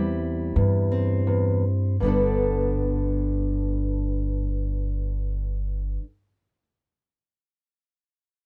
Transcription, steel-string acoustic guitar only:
0.00 0.55 E2 medium
0.00 1.95 G3 soft
0.00 0.90 C4 soft
0.00 1.96 E4 soft
0.56 1.26 E2 soft
0.92 1.96 C4 soft
1.27 1.63 E2 soft
2.00 5.99 G2 soft
2.00 6.01 D3 soft
2.00 6.03 B3 soft
2.06 6.05 D4 soft
2.06 6.07 A4 soft

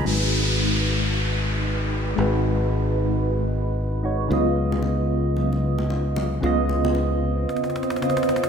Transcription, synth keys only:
0.00 2.13 G#3 medium
0.00 0.19 B5 medium
0.05 2.14 D#4 medium
0.05 2.15 F#4 medium
0.05 2.15 B4 medium
2.16 3.99 G#3 medium
2.16 4.00 D#4 medium
2.16 4.01 F#4 medium
2.21 4.02 B4 medium
4.03 4.30 G#3 medium
4.03 4.30 D#4 medium
4.03 4.31 F#4 medium
4.03 4.31 C#5 medium
4.28 6.38 C#3 medium
4.28 6.39 B3 medium
4.28 6.39 F4 medium
4.33 6.40 D#5 medium
6.40 7.98 C#3 medium
6.40 7.99 B3 medium
6.40 8.00 F4 medium
6.46 8.00 D#5 medium
8.01 8.49 C#3 medium
8.01 8.49 B3 medium
8.01 8.49 F4 medium
8.01 8.49 D#5 medium

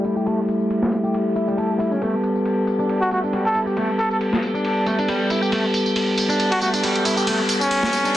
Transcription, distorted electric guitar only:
0.04 0.16 E4 medium
0.17 0.25 G4 medium
0.26 0.36 A3 medium
1.04 1.12 G4 medium
1.36 1.46 E4 medium
1.48 1.57 G3 medium
1.58 1.69 A4 medium
1.80 1.91 E4 medium
1.91 2.01 C#4 medium
2.02 2.12 A3 medium
2.79 3.10 D4 medium
3.11 3.22 A3 medium
3.23 3.32 D4 medium
3.33 3.54 G3 medium
3.55 3.67 E4 medium
3.67 3.75 G4 medium
3.77 3.87 A3 medium
4.55 4.85 D4 medium
4.86 4.97 A3 medium
4.99 5.07 D4 medium
5.08 5.29 G3 medium
5.30 5.42 E4 medium
5.42 5.50 G4 medium
5.52 5.62 A3 medium
6.29 6.60 D4 medium
6.61 6.72 A3 medium
6.73 6.82 D4 medium
6.83 7.04 G3 medium
7.05 7.17 E4 medium
7.17 7.25 G4 medium
7.27 7.37 A3 medium
8.05 8.16 D4 medium

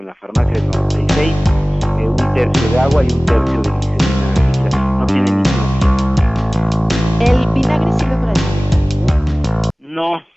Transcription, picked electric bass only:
0.36 0.70 G1 medium
0.73 1.07 G1 medium
1.10 1.44 G1 medium
1.46 1.80 G1 medium
1.82 2.16 G1 medium
2.18 2.52 G1 medium
2.55 3.28 E1 medium
3.28 3.62 C2 medium
3.65 3.98 G1 medium
4.01 4.34 C2 medium
4.36 4.70 C2 medium
4.73 5.07 C2 medium
5.08 5.42 G2 medium
5.45 5.79 C2 medium
5.81 6.15 C2 medium
6.18 6.52 A1 medium
6.54 6.88 A1 medium
6.90 7.24 A1 medium
7.27 7.61 A1 medium
7.64 7.97 A1 medium
8.00 8.33 A1 medium
8.36 9.08 G1 medium
9.09 9.42 D2 medium
9.44 9.70 A1 medium

